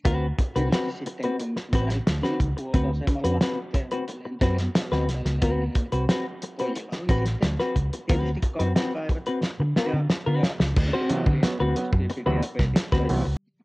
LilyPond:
<<
  \new Staff \with { instrumentName = "Clean electric guitar" } { \time 4/4 \key d \mixolydian \tempo 4 = 90 <c' fis' b'>16 r8 <c' fis' b'>16 <c' fis' b'>16 r8 <c' fis' b'>16 r8 <c' fis' b'>16 r8 <c' fis' b'>16 r8 | <c' fis' b'>16 r8 <c' fis' b'>16 <c' fis' b'>16 r8 <c' fis' b'>16 r8 <c' fis' b'>16 r8 <c' fis' b'>16 r8 | <c' fis' b'>16 r8 <c' fis' b'>16 <c' fis' b'>16 r8 <c' fis' b'>16 r8 <c' fis' b'>16 r8 <c' fis' b'>16 r8 | <c' fis' b'>16 r8 <c' fis' b'>16 <c' fis' b'>16 r8 <c' fis' b'>16 r8 <c' fis' b'>16 r8 <c' fis' b'>16 r8 |
r16 <c' fis' c''>16 r8. <c' fis' b'>16 r8. <c' fis' b'>16 r8. <c' fis' b'>16 r8 | }
  \new Staff \with { instrumentName = "Clav" } { \clef bass \time 4/4 \key d \mixolydian r1 | r1 | r1 | r1 |
r8 <c e fis b>16 <fis b>16 <fis b>16 r16 <fis b>16 r8 <c e fis b>16 r4 <c e fis b>16 r16 | }
  \new Staff \with { instrumentName = "Fingered electric bass" } { \clef bass \time 4/4 \key d \mixolydian d,8 r16 c,16 r4. a,,8 d,16 r16 cis,16 r16 | d,8 r16 f,16 r4. fis,8 r16 d,16 c,16 cis,16 | d,8 r16 c,16 r4. a,,8 d,16 r16 cis,16 r16 | d,8 r16 fis,16 r4 r16 d16 r16 d16 r16 d16 r16 cis,16 |
d,16 r8 d16 r16 d,16 r16 fis,16 r16 d,16 r16 c,16 r16 d,16 c,16 cis,16 | }
  \new DrumStaff \with { instrumentName = "Drums" } \drummode { \time 4/4 <hh bd>8 <hh bd>16 hh16 <hh sn>8 hh16 hh16 hh16 sn16 <hh bd>16 <hh sn>16 <hh sn>16 sn16 <hh bd>16 hh16 | <hh bd>8 <hh bd>16 hh16 <hh sn>8 <hh bd>16 hh16 hh8 <hh bd sn>16 <hh sn>16 <hh sn>16 sn16 <hh sn>16 <hh sn>16 | <hh bd>8 <hh bd>16 hh16 <hh sn>8 hh16 hh16 hh16 <hh sn>16 <hh bd>16 <hh sn>16 <hh sn>16 sn16 <hh bd>16 hh16 | <hh bd>8 <hh bd>16 hh16 <hh sn>8 <hh bd>16 hh16 sn8 sn8 sn8 sn16 sn16 |
<cymc bd>8 hh16 bd16 <hh sn>8 hh16 bd16 hh8 hh16 <bd sn>16 <hh sn>16 <bd sn>16 hho8 | }
>>